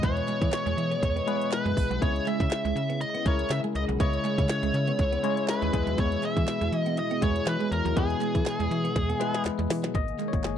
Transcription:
Already playing: B2 E3 G#3 B3 E4 G#4 B4 D#5
0.02 E2 G#3 B3 E4 G#4 B4 C#5, kick, closed hi-hat
0.17 closed hi-hat
0.28 G#3, clap, closed hi-hat
0.42 E3, kick, closed hi-hat
0.52 C#5, snare, clap, closed hi-hat, tambourine
0.66 E2 G#3, closed hi-hat
0.77 E3, muted clean electric guitar stroke, closed hi-hat
0.91 B3, closed hi-hat
1.03 E2, muted clean electric guitar stroke, kick, closed hi-hat
1.16 B3, closed hi-hat
1.27 G#3 B3 E4 G#4 B4, closed hi-hat
1.42 closed hi-hat
1.51 B4, snare, clap, closed hi-hat, tambourine
1.65 F#2 G#3, closed hi-hat
1.77 A#1, muted clean electric guitar stroke, kick, open hi-hat
1.90 B1 F#3, closed hi-hat
2.01 C#2 C#3 G#3 B3 C#4 E4 G#4 C#5, kick, closed hi-hat
2.16 closed hi-hat
2.26 G#3 E5, clap, closed hi-hat
2.40 C#3, muted clean electric guitar stroke, kick, closed hi-hat
2.51 snare, clap, closed hi-hat, tambourine
2.65 C#2 G#3, closed hi-hat
2.76 C#3, muted clean electric guitar stroke, closed hi-hat
2.89 B3, closed hi-hat
3.01 D#5, muted clean electric guitar stroke, closed hi-hat
3.14 B3, closed hi-hat
3.25 C#2 G#3 C#4 E4 G#4 A#4 C#5, kick, closed hi-hat
3.39 closed hi-hat
3.50 C#3 E5, snare, clap, closed hi-hat, tambourine
3.64 G#3, closed hi-hat
3.75 C#2 D#5, muted clean electric guitar stroke, closed hi-hat
3.88 B1 F#3, closed hi-hat
3.99 C#2 C#3 G#3 B3 C#4 E4 G#4 C#5 D#5, kick, closed hi-hat
4.13 closed hi-hat
4.25 G#3, clap, closed hi-hat
4.38 C#3, muted clean electric guitar stroke, kick, closed hi-hat
4.49 C#5, snare, clap, closed hi-hat, tambourine
4.63 C#2 G#3, closed hi-hat
4.74 C#3, muted clean electric guitar stroke, closed hi-hat
4.87 B3, closed hi-hat
4.99 C#2, muted clean electric guitar stroke, kick, closed hi-hat
5.12 B3, closed hi-hat
5.23 G#3 C#4 E4 G#4 C#5, closed hi-hat
5.37 closed hi-hat
5.48 B4, snare, clap, closed hi-hat, tambourine
5.62 D#2 G#3, closed hi-hat
5.73 E2 B2 E3 G#3 B3 E4 G#4 B4, muted clean electric guitar stroke, kick, closed hi-hat
5.87 D#2 F#3, closed hi-hat
5.98 E2 B3 C#5, kick, closed hi-hat
6.12 closed hi-hat
6.23 G#3 E5, clap, closed hi-hat
6.37 E3, muted clean electric guitar stroke, kick, closed hi-hat
6.48 snare, clap, closed hi-hat, tambourine
6.61 E2 G#3, closed hi-hat
6.72 E3, muted clean electric guitar stroke, closed hi-hat
6.78 D#5
6.86 B3, closed hi-hat
6.97 D#5, muted clean electric guitar stroke, closed hi-hat
7.11 B3, closed hi-hat
7.21 E2 G#3 B3 E4 G#4 C#5, kick, closed hi-hat
7.36 closed hi-hat
7.46 E3 B4, snare, clap, closed hi-hat, tambourine
7.60 G#3, closed hi-hat
7.71 E2 E3 A#4, muted clean electric guitar stroke, closed hi-hat
7.85 D#2 F#3, closed hi-hat
7.96 E2 G#3 B3 E4 G#4 B4, kick, closed hi-hat
8.10 closed hi-hat
8.21 G#3, clap, closed hi-hat
8.35 E3, kick, closed hi-hat
8.46 snare, clap, closed hi-hat, tambourine
8.59 E2 G#3, closed hi-hat
8.71 E3, muted clean electric guitar stroke, closed hi-hat
8.84 B3, closed hi-hat
8.96 E2, muted clean electric guitar stroke, kick, snare, closed hi-hat
9.09 B3, closed hi-hat
9.20 G#3 B3 E4 G#4 B4, snare, closed hi-hat
9.34 snare, closed hi-hat
9.45 E2, snare, clap, closed hi-hat
9.59 E2 G#3, closed hi-hat
9.70 E3, muted clean electric guitar stroke, snare, open hi-hat
9.83 F#3, snare, closed hi-hat
9.94 G#1 D#3 A#3 G#4 D#5, kick, closed hi-hat
10.08 closed hi-hat
10.19 D#3 G#3 A#3, clap, closed hi-hat
10.28 C#5
10.33 G#1, muted clean electric guitar stroke, kick, closed hi-hat
10.44 F#1 G#4, snare, clap, closed hi-hat

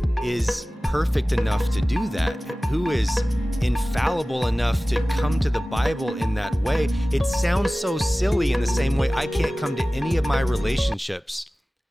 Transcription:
0.03 G#3 A#3 C4 C#4 A#4, kick
0.17 low woodblock
0.39 A#1, kick, shaker
0.48 cross-stick
0.62 shaker
0.84 kick, low woodblock, shaker
0.92 A#1
1.15 kick
1.29 shaker
1.38 cross-stick
1.51 low woodblock, shaker
1.60 cross-stick
1.74 shaker
1.83 kick
1.96 low woodblock
2.18 A#1, shaker
2.27 cross-stick
2.41 shaker
2.50 cross-stick
2.63 kick, low woodblock, shaker
2.86 low woodblock
2.95 A#1, kick
3.08 low woodblock, shaker
3.17 cross-stick
3.31 shaker
3.39 F1
3.53 shaker
3.62 kick
3.75 low woodblock
3.97 A#1, kick, shaker
4.07 cross-stick
4.20 shaker
4.42 kick, low woodblock, shaker
4.51 A#1
4.74 kick
4.87 shaker
4.96 cross-stick
5.09 low woodblock, shaker
5.18 cross-stick
5.32 shaker
5.41 kick
5.54 low woodblock
5.76 A#1, kick, shaker
5.86 cross-stick
5.99 shaker
6.08 cross-stick
6.21 kick, low woodblock, shaker
6.44 low woodblock
6.53 A#1, kick, shaker
6.66 low woodblock, shaker
6.75 cross-stick
6.89 shaker
6.97 A#1
7.11 shaker
7.19 D#3 F#3 F#4 C#5, kick
7.33 low woodblock
7.42 cabasa
7.56 A#1 G#4, kick, shaker
7.65 cross-stick
7.78 shaker
7.87 cabasa
8.01 kick, low woodblock, shaker
8.09 A#1
8.32 F4, kick, cabasa
8.45 shaker
8.55 cross-stick
8.68 low woodblock, shaker
8.77 cross-stick, cabasa
8.90 shaker
8.99 A#4, kick
9.13 low woodblock
9.22 cabasa
9.35 A#1 G#4, shaker
9.44 cross-stick
9.57 shaker
9.66 cross-stick, cabasa
9.80 kick, low woodblock, shaker
10.02 low woodblock
10.11 A#1, kick, cabasa
10.24 low woodblock, shaker
10.33 cross-stick
10.47 shaker
10.55 F1, cabasa
10.69 shaker
10.78 G#4 C#5, kick

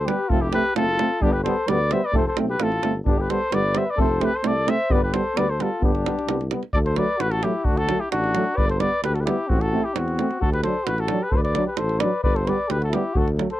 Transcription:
0.05 G3 B3 G4 B4, davul high
0.29 F1 A3 C4 F4 A4, davul low
0.41 E4 G4
0.51 A3 C4 G4 B4, davul high
0.75 F#1 A3 C4 F4 A4, davul high
0.98 A3 C4, davul high
1.22 G1 G3 B3 D4 G4, davul low
1.32 G4 B4
1.44 G3 B3 A4 C5, davul high
1.67 D2 G3 B3 B4 D5, davul high
1.91 G3 B3 C5 E5, davul high
2.04 B4 D5
2.13 F1 A3 C4 A4 C5, davul low
2.27 A4 C5
2.37 B1 A3 C4, davul high
2.49 G4 B4
2.59 A1 A3 C4 F4 A4, davul high
2.72 davul high
2.82 G1 A3 C4, davul high
3.05 G1 G3 B3 D4 G4, davul low
3.18 G4 B4
3.30 G3 B3 A4 C5, davul high
3.51 G1 G3 B3 B4 D5, davul high
3.74 G3 B3 C5 E5, davul high
3.86 B4
3.90 D5
3.97 F1 A3 C4 A4, davul low
4.01 C5
4.21 A3 C4 G4 B4, davul high
4.34 A4 C5
4.44 C2 A3 C4 A4 D5, davul high
4.66 A3 C4 C5 E5, davul high
4.89 G1 G3 B3 B4 D5, davul low
5.03 G4 B4
5.12 G3 B3 A4 C5, davul high
5.36 D2 G3 B3 B4 D5, davul high
5.50 A4 C5
5.59 G3 B3 F4 A4, davul high
5.81 G1 G3 B3 D4 G4, davul low
5.95 davul high
6.06 G3 B3, davul high
6.19 davul high
6.27 C2 G3 B3, davul high
6.41 davul high
6.51 G3 B3, davul high
6.63 davul high
6.73 D2 A4 D5, davul low
6.85 A4 C5, davul high
6.96 F#3 A3 B4 D5, davul high
7.18 A1 F#4 B4, davul high
7.29 F#4 A4, davul high
7.43 F#3 A3 E4 G4, davul high
7.64 D2 D4 F#4, davul low
7.77 F#4 A4, davul high
7.88 F#3 A3, davul high
8.00 E4 G4
8.10 A1 D4 F#4, davul high
8.24 davul high
8.35 F#3 A3, davul high
8.55 G1 B4 D5, davul low
8.68 A4 C5, davul high
8.78 G3 B3 B4 D5, davul high
9.03 D2 G4 B4, davul high
9.14 F#4 A4, davul high
9.20 G4 B4
9.24 G3 B3 E4 G4, davul high
9.47 A1 C4 F#4, davul low
9.60 F#4 A4, davul high
9.72 A3 C4
9.82 E4 G4
9.94 E2 C4 F#4, davul high
10.08 davul high
10.18 A3 C4, davul high
10.31 davul high
10.39 D2 F#4 A4, davul low
10.51 G4 B4, davul high
10.62 F#3 D4 A4 C5, davul high
10.84 A1 F#4 B4, davul high
10.97 F#4 A4, davul high
11.08 F#3 D4, davul high
11.19 G4 B4
11.29 D2 A4 C5, davul low
11.35 B4 D5
11.43 B4 D5, davul high
11.55 F#3 D4, davul high
11.66 G4 B4
11.76 A1 A4 C5, davul high
11.89 davul high
11.99 F#3 D4 B4 D5, davul high
12.23 G1 B4 D5, davul low
12.35 A4 C5, davul high
12.46 G3 B3 B4 D5, davul high
12.68 D2 G4 B4, davul high
12.80 F#4 A4, davul high
12.90 B3 E4, davul high
12.94 G3 G4
13.14 D2 F#4 A4, davul low
13.28 davul high
13.38 F#3 A3, davul high
13.50 A4 C5, davul high

